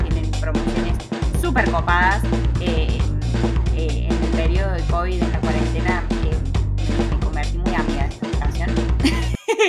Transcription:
Already playing: detuned saw bass G1
0.00 kick
0.11 kick, closed hi-hat
0.23 closed hi-hat
0.33 closed hi-hat
0.55 detuned saw bass D1, snare, closed hi-hat
0.67 snare, closed hi-hat
0.76 snare, closed hi-hat
0.89 kick
1.00 closed hi-hat
1.12 snare
1.22 detuned saw bass G1, kick, closed hi-hat
1.34 kick
1.44 detuned saw bass A#1, closed hi-hat
1.57 snare
1.66 snare, closed hi-hat
1.79 kick
1.89 kick, closed hi-hat
2.01 snare
2.11 closed hi-hat
2.23 snare
2.32 snare, closed hi-hat
2.45 kick
2.55 kick, closed hi-hat
2.66 snare, closed hi-hat
2.77 kick
2.89 kick, closed hi-hat
3.00 detuned saw bass G1, kick, closed hi-hat
3.22 detuned saw bass A#1, open hi-hat
3.34 snare
3.44 snare, closed hi-hat
3.56 kick
3.66 kick, closed hi-hat
3.79 closed hi-hat
3.89 closed hi-hat
4.10 snare, closed hi-hat
4.22 snare, closed hi-hat
4.32 snare, closed hi-hat
4.45 kick
4.55 kick, closed hi-hat
4.77 detuned saw bass G1, open hi-hat
4.89 kick, closed hi-hat
4.99 detuned saw bass A#1
5.12 open hi-hat
5.22 snare, closed hi-hat
5.34 kick
5.43 snare, closed hi-hat
5.49 snare, closed hi-hat
5.55 snare, closed hi-hat
5.61 snare, closed hi-hat
5.65 closed hi-hat
5.78 snare
5.88 detuned saw bass F1, snare, closed hi-hat
6.10 snare, closed hi-hat
6.23 kick
6.32 kick, closed hi-hat
6.45 closed hi-hat
6.54 detuned saw bass G1, kick, closed hi-hat
6.78 open hi-hat
6.89 snare
6.99 snare, closed hi-hat
7.12 kick
7.22 kick, closed hi-hat
7.33 closed hi-hat
7.43 closed hi-hat
7.66 detuned saw bass D1, snare, closed hi-hat
7.78 snare, closed hi-hat
7.88 snare, closed hi-hat
8.01 kick
8.11 closed hi-hat
8.22 snare
8.33 detuned saw bass G1, kick, closed hi-hat
8.45 kick
8.55 detuned saw bass A#1, closed hi-hat
8.67 snare
8.76 snare, closed hi-hat
8.89 kick
9.00 kick, closed hi-hat
9.12 snare
9.22 closed hi-hat

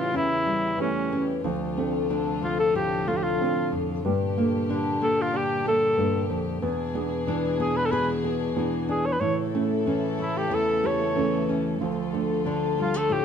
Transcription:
Already playing: nylon-string guitar A2 E3 C#4, string section C#3 G3 E4 G4, felt piano E3 A3 C#4
0.00 cor anglais F4
0.13 nylon-string guitar E2 C#4, cor anglais E4
0.46 nylon-string guitar G3
0.78 nylon-string guitar E3, felt piano A3 C#4 G4, cor anglais C#4
1.12 nylon-string guitar C#4
1.44 nylon-string guitar D2, string section C3 F3 D4 F4, felt piano F3
1.77 nylon-string guitar A3, felt piano C4 D4 A4
2.10 nylon-string guitar D3 C4, felt piano D4
2.42 nylon-string guitar A3, cor anglais F4
2.59 cor anglais A4
2.74 nylon-string guitar A2 F4, cor anglais G4
3.08 nylon-string guitar A3, cor anglais F4, felt piano A4
3.16 cor anglais G4
3.23 cor anglais F4
3.41 felt piano C4 D4 A4
3.72 nylon-string guitar F2
4.04 nylon-string guitar G2, string section A#2 G3 D4 G4, felt piano G3
4.37 felt piano A#3 D4 A4, nylon-string guitar A#3
4.69 nylon-string guitar D3 D4, felt piano D4
5.01 nylon-string guitar A#3, cor anglais A4
5.21 cor anglais F4
5.33 nylon-string guitar D3 D4, cor anglais G4
5.66 nylon-string guitar A#3, felt piano A4, cor anglais A4
5.97 nylon-string guitar G2, felt piano A#3 D4 A4
6.30 nylon-string guitar F2
6.62 nylon-string guitar E2, string section B2 E3 G#3 D4 G#4, felt piano B3
6.94 felt piano B3 D4 G#4, nylon-string guitar B3
7.27 nylon-string guitar E3 D4, felt piano D4
7.60 nylon-string guitar B3, cor anglais G#4
7.77 cor anglais B4
7.86 cor anglais A4
7.91 nylon-string guitar B2 G#4, cor anglais B4
8.24 nylon-string guitar B3, felt piano G#4
8.56 nylon-string guitar E3, felt piano B3 D4 G#4
8.89 nylon-string guitar D4, cor anglais G#4
9.06 cor anglais C#5
9.12 cor anglais B4
9.20 nylon-string guitar A2, string section C#3 E3 A3 E4 A4, felt piano E3, cor anglais C#5
9.55 felt piano A3 C#4 A4, nylon-string guitar A3
9.86 nylon-string guitar E3 C#4, felt piano C#4
10.19 nylon-string guitar A3, cor anglais E4
10.38 cor anglais G4
10.50 nylon-string guitar E2 E4
10.54 cor anglais A4
10.84 nylon-string guitar A3, felt piano G4, cor anglais C#5
11.00 felt piano A4
11.15 nylon-string guitar E3, felt piano A3 C#4 A4
11.49 nylon-string guitar C#4
11.80 nylon-string guitar D2, string section D3 F3 F4 A4, felt piano F3
12.13 felt piano A3 D4 A4, nylon-string guitar A3
12.45 nylon-string guitar D3 D4, felt piano D4
12.78 nylon-string guitar G3, cor anglais F4
12.94 nylon-string guitar A3, cor anglais A4
13.09 nylon-string guitar A2 F4, cor anglais G4

